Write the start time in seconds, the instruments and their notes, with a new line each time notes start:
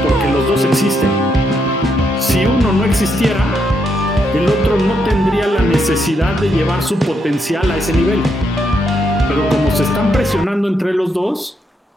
Already playing: overdriven electric guitar E4, harmonium E4 C5 G5 C6
0.07 fingered electric bass C2, overdriven electric guitar C3 G3 C4 E4, analog synth lead G4, kick, open hi-hat
0.25 high conga
0.54 fingered electric bass C3, overdriven electric guitar G3 C4 E4
0.72 snare, open hi-hat, low conga
0.87 high conga
1.02 fingered electric bass G2, overdriven electric guitar C3 G3 C4 E4, high conga, low conga
1.18 muted overdriven electric guitar stroke
1.34 overdriven electric guitar C3 G3 C4 E4, fingered electric bass C3, kick, high tom
1.49 overdriven electric guitar G3 C4 E4, snare
1.66 overdriven electric guitar C3 G3 C4 E4, high conga, low conga
1.82 fingered electric bass C2, muted overdriven electric guitar stroke, snare
1.97 overdriven electric guitar C3 G3 C4 E4, mid tom
2.29 fingered electric bass C3, overdriven electric guitar C3 G3 C4 E4, floor tom, low conga
2.44 overdriven electric guitar G3 C4 E4, floor tom, high conga
2.60 fingered electric bass G1, overdriven electric guitar G2, harmonium G3 A#3 G4, kick, ride
2.91 fingered electric bass C2, overdriven electric guitar C3, kick, ride
3.24 snare, ride
3.39 fingered electric bass A#1, overdriven electric guitar A#2, kick
3.53 analog synth lead C5, ride
3.70 fingered electric bass G1, overdriven electric guitar G2, kick
3.84 analog synth lead D5, ride
4.17 fingered electric bass C2, overdriven electric guitar C3, kick, ride
4.24 analog synth lead C5
4.47 snare, ride
4.64 fingered electric bass G1, overdriven electric guitar G2, kick, snare
4.70 analog synth lead A#4
4.79 ride
5.10 fingered electric bass G1, overdriven electric guitar G2, analog synth lead A4, kick, ride
5.32 analog synth lead G4
5.43 ride
5.52 analog synth lead A4
5.58 fingered electric bass A#1, overdriven electric guitar A#2, kick
5.73 fingered electric bass C#2, overdriven electric guitar C#3, analog synth lead A#4, snare, ride
6.04 muted fingered electric bass stroke, muted overdriven electric guitar stroke, ride
6.21 fingered electric bass D2, overdriven electric guitar D3, kick
6.37 fingered electric bass G1, overdriven electric guitar G2, ride
6.52 fingered electric bass C2, overdriven electric guitar C3
6.69 ride
7.01 snare, ride
7.33 ride
7.63 fingered electric bass G1, overdriven electric guitar G2, kick, ride
7.94 fingered electric bass C2, overdriven electric guitar C3, kick, ride
8.25 snare, ride
8.41 fingered electric bass A#1, overdriven electric guitar A#2, kick
8.57 analog synth lead D5, ride
8.73 fingered electric bass G1, overdriven electric guitar G2, kick
8.86 analog synth lead F5, ride
9.20 fingered electric bass C2, overdriven electric guitar C3, kick, ride
9.30 analog synth lead D#5
9.51 snare, ride
9.67 fingered electric bass G1, overdriven electric guitar G2, kick
9.73 analog synth lead D5
9.82 ride
10.14 fingered electric bass G1, overdriven electric guitar G2, analog synth lead C5, kick, ride
10.35 analog synth lead A#4